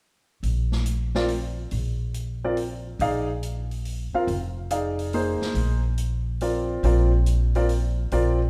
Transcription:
0.43 A#1, open hi-hat
0.72 snare
0.86 closed hi-hat
1.15 C4 F4 A#4 D5, snare
1.28 open hi-hat
1.71 A#1, open hi-hat
2.14 closed hi-hat
2.44 C4 F4 A#4 D5
2.57 open hi-hat
2.99 A#1 D#4 G#4 D5 F5, open hi-hat
3.43 closed hi-hat
3.71 open hi-hat
3.85 open hi-hat
4.13 C4 F4 A#4 F5, muted upright bass stroke
4.27 F1, open hi-hat
4.70 D#4 G#4 D5 F5, closed hi-hat
4.99 open hi-hat
5.13 A#3 D#4 G#4 C5, open hi-hat
5.41 muted upright bass stroke, snare
5.54 A#1, open hi-hat
5.98 closed hi-hat
6.41 C4 F4 A#4 D5, open hi-hat
6.83 A#1 C4 F4 A#4 D5, open hi-hat
7.26 closed hi-hat
7.55 C4 F4 A#4 D5, open hi-hat
7.69 open hi-hat
8.11 A#1 C4 F4 A#4 D5, open hi-hat

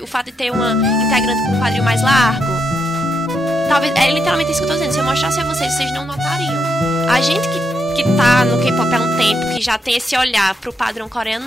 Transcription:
0.52 D2 D3 A3 F#4 E5
0.83 D3 A5
1.17 F#4
1.46 G2 G5
1.53 F#5
1.60 G5
1.77 A2 F#5
2.09 B2
2.40 C#3 E5
2.71 E3
3.03 C#4
3.28 B4
3.34 E4 C#5
3.66 C#4
3.96 E3 D5
4.27 D2
4.60 F#4
4.90 D3 E5
5.56 F#5
6.17 C#3 F#5
6.49 D4 E5
6.64 E4
6.80 E3
7.12 C#5
7.73 D5
8.05 B2 E3 G3 B3 F#4
8.37 F#4
8.68 E3 E5
9.31 F#5

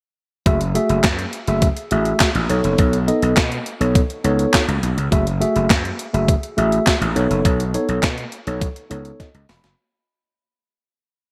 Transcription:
0.46 F#1 A3 F#4 G#4 E5, kick, closed hi-hat
0.61 closed hi-hat
0.75 A3 F#4 G#4 E5, closed hi-hat
0.89 F#1, closed hi-hat
1.04 F#2, kick, snare, clap, closed hi-hat
1.19 closed hi-hat
1.33 closed hi-hat
1.47 F#1 A3 F#4 G#4 E5, closed hi-hat
1.62 kick, closed hi-hat
1.77 closed hi-hat
1.91 A1 A3 F#4 G#4 E5, closed hi-hat
2.05 closed hi-hat
2.20 kick, snare, clap, closed hi-hat
2.35 A1, closed hi-hat
2.49 B1 B3 D#4 A4 C#5, closed hi-hat
2.64 F#1, closed hi-hat
2.78 B1, kick, closed hi-hat
2.93 closed hi-hat
3.08 B3 D#4 A4 D#5, closed hi-hat
3.22 B1, closed hi-hat
3.37 B2, kick, snare, clap, closed hi-hat
3.52 closed hi-hat
3.66 closed hi-hat
3.81 B1 B3 D#4 A4 C#5, closed hi-hat
3.95 kick, closed hi-hat
4.10 closed hi-hat
4.24 C#2 B3 D#4 A4 C#5, closed hi-hat
4.39 closed hi-hat
4.54 kick, snare, clap, closed hi-hat
4.68 C#2, closed hi-hat
4.83 B1, closed hi-hat
4.98 C#2, closed hi-hat
5.11 F#1 A3 F#4 G#4 E5, kick, closed hi-hat
5.27 closed hi-hat
5.40 A3 F#4 G#4 E5, closed hi-hat
5.56 F#1, closed hi-hat
5.70 F#2, kick, snare, clap, closed hi-hat
5.85 closed hi-hat
5.99 closed hi-hat
6.13 F#1 A3 F#4 G#4 E5, closed hi-hat
6.28 kick, closed hi-hat
6.43 closed hi-hat
6.57 A1 A3 F#4 G#4 E5, closed hi-hat
6.72 closed hi-hat
6.87 kick, snare, clap, closed hi-hat
7.01 A1, closed hi-hat
7.15 B1 B3 D#4 A4 C#5, closed hi-hat
7.30 F#1, closed hi-hat
7.45 B1, kick, closed hi-hat
7.60 closed hi-hat
7.74 B3 D#4 A4 C#5, closed hi-hat
7.89 B1, closed hi-hat
8.03 B2, kick, snare, clap, closed hi-hat
8.18 closed hi-hat
8.32 closed hi-hat
8.47 B1 B3 D#4 A4 C#5, closed hi-hat
8.61 kick, closed hi-hat
8.76 closed hi-hat
8.90 C#2 B3 D#4 A4 C#5, closed hi-hat
9.05 closed hi-hat
9.20 D#5, kick, snare, closed hi-hat
9.34 C#2, closed hi-hat
9.49 E1 B5, snare, open hi-hat
9.64 F#1, snare, closed hi-hat

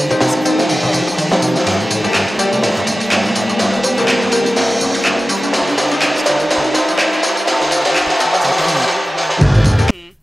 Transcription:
Already playing: C3 F3 D#4, riser
0.10 C3 C4 D#4 G4, kick, tambourine
0.21 C3, snare, ride, tambourine
0.35 tambourine
0.45 C4 D#4 A4, ride, tambourine
0.59 F3, snare, tambourine
0.69 C3, open hi-hat, tambourine
0.83 C3, tambourine
0.93 C3, ride, tambourine
1.07 kick, tambourine
1.18 D#3, ride, tambourine
1.31 G3, snare, tambourine
1.42 C3, ride, tambourine
1.55 G3, snare, tambourine
1.66 G2 A#2 G3 A3, snare, ride, tambourine
1.79 A#2, tambourine
1.90 A2, ride, tambourine
2.04 G2 A#3 G4 A4, ride, tambourine
2.14 G2, snare, clap, ride, tambourine
2.28 ride, tambourine
2.38 G3 A#3 G4 A4 D5, ride, tambourine
2.52 C3, tambourine
2.62 G2, snare, ride, tambourine
2.76 G2, tambourine
2.87 G1, ride, tambourine
3.00 ride, tambourine
3.11 G2, snare, clap, ride, tambourine
3.25 A#2, tambourine
3.35 A2, ride, tambourine
3.49 G2, tambourine
3.59 G2 A#3, snare, ride, tambourine
3.73 tambourine
3.83 G3 C5, ride, tambourine
3.98 C3 A#3 G4 A4 A#4, tambourine
4.07 G2 A#4, snare, clap, ride, tambourine
4.22 G2, tambourine
4.32 G1 A#3 G4 A#4, ride, tambourine
4.46 A#4, tambourine
4.56 G2, snare, open hi-hat, tambourine
4.70 A#2, tambourine
4.81 A2, tambourine
4.94 G2, ride, tambourine
5.05 G2, snare, clap, tambourine
5.19 tambourine
5.29 G3, ride, tambourine
5.43 C3, tambourine
5.53 C3 D#4, snare, ride, tambourine
5.67 C3, tambourine
5.78 C2, snare, ride, tambourine
5.91 C4 D#4 G4, ride, tambourine
6.01 C3, snare, clap, ride, tambourine
6.16 D#3, ride, tambourine
6.26 D3 D5, snare, ride, tambourine
6.40 C3, tambourine
6.51 C3, snare, ride, tambourine
6.64 tambourine
6.74 C4, snare, ride, tambourine
6.88 F3, ride, tambourine
6.98 C3, snare, clap, ride, tambourine
7.12 C3, tambourine
7.23 C2, snare, ride, tambourine
7.37 tambourine
7.47 C3 F3, snare, ride, tambourine
7.61 D#3, snare, tambourine
7.71 D3 C5, snare, ride, tambourine
7.85 C3 C4 D#4 G4, snare, ride, tambourine
7.96 C3, snare, clap, ride, tambourine
8.09 snare, ride, tambourine
8.19 C4 D#4 A4, snare, ride, tambourine
8.33 F3, snare, tambourine
8.44 C3, snare, ride, tambourine, swell
8.51 snare
8.57 C3, snare, ride, tambourine
8.62 snare
8.68 C2, snare, ride, tambourine
8.75 snare
8.82 snare, ride, tambourine
8.87 snare
9.17 snare
9.29 snare
9.41 G1 G2 A3 A#3 G4, kick, crash, ride, tambourine, sub drop
9.54 A#2, tambourine
9.64 A2, kick, ride, tambourine
9.78 G2 A#3 G4 A4, ride, tambourine

